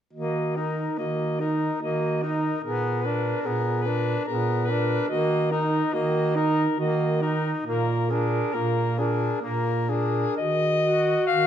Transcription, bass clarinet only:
0, 0, Header, 1, 2, 480
1, 0, Start_track
1, 0, Key_signature, -6, "minor"
1, 0, Tempo, 842697
1, 77, Time_signature, 3, 2, 24, 8
1, 1036, Tempo, 814111
1, 2476, Tempo, 836820
1, 3916, Tempo, 883652
1, 5356, Tempo, 955414
1, 5836, Tempo, 892857
1, 6419, End_track
2, 0, Start_track
2, 0, Title_t, "Bass clarinet"
2, 0, Program_c, 0, 71
2, 76, Note_on_c, 0, 51, 31
2, 503, Note_off_c, 0, 51, 0
2, 555, Note_on_c, 0, 51, 33
2, 977, Note_off_c, 0, 51, 0
2, 1027, Note_on_c, 0, 51, 33
2, 1458, Note_off_c, 0, 51, 0
2, 1510, Note_on_c, 0, 46, 34
2, 1934, Note_off_c, 0, 46, 0
2, 1993, Note_on_c, 0, 46, 41
2, 2418, Note_off_c, 0, 46, 0
2, 2477, Note_on_c, 0, 46, 41
2, 2894, Note_off_c, 0, 46, 0
2, 2952, Note_on_c, 0, 51, 43
2, 3377, Note_off_c, 0, 51, 0
2, 3438, Note_on_c, 0, 51, 51
2, 3861, Note_off_c, 0, 51, 0
2, 3912, Note_on_c, 0, 51, 48
2, 4335, Note_off_c, 0, 51, 0
2, 4389, Note_on_c, 0, 46, 46
2, 4813, Note_off_c, 0, 46, 0
2, 4872, Note_on_c, 0, 46, 45
2, 5299, Note_off_c, 0, 46, 0
2, 5356, Note_on_c, 0, 46, 38
2, 5782, Note_off_c, 0, 46, 0
2, 5837, Note_on_c, 0, 51, 38
2, 6265, Note_off_c, 0, 51, 0
2, 6321, Note_on_c, 0, 51, 40
2, 6419, Note_off_c, 0, 51, 0
2, 6419, End_track
0, 0, End_of_file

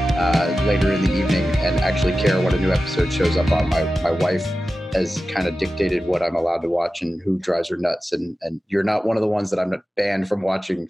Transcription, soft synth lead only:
0, 0, Header, 1, 2, 480
1, 0, Start_track
1, 0, Key_signature, -3, "major"
1, 0, Tempo, 483481
1, 1767, Time_signature, 4, 2, 24, 8
1, 8874, End_track
2, 0, Start_track
2, 0, Title_t, "Soft synth lead"
2, 0, Program_c, 0, 80
2, 0, Note_on_c, 0, 77, 110
2, 347, Note_on_c, 0, 75, 101
2, 362, Note_off_c, 0, 77, 0
2, 818, Note_off_c, 0, 75, 0
2, 837, Note_on_c, 0, 75, 100
2, 939, Note_off_c, 0, 75, 0
2, 1075, Note_on_c, 0, 72, 98
2, 1241, Note_on_c, 0, 75, 70
2, 1256, Note_off_c, 0, 72, 0
2, 1316, Note_on_c, 0, 74, 101
2, 1331, Note_off_c, 0, 75, 0
2, 1555, Note_on_c, 0, 75, 118
2, 1570, Note_off_c, 0, 74, 0
2, 3217, Note_off_c, 0, 75, 0
2, 3687, Note_on_c, 0, 75, 120
2, 4171, Note_on_c, 0, 74, 99
2, 4186, Note_off_c, 0, 75, 0
2, 4647, Note_on_c, 0, 72, 92
2, 4662, Note_off_c, 0, 74, 0
2, 5129, Note_on_c, 0, 70, 82
2, 5144, Note_off_c, 0, 72, 0
2, 5365, Note_on_c, 0, 75, 109
2, 5380, Note_off_c, 0, 70, 0
2, 7047, Note_off_c, 0, 75, 0
2, 8874, End_track
0, 0, End_of_file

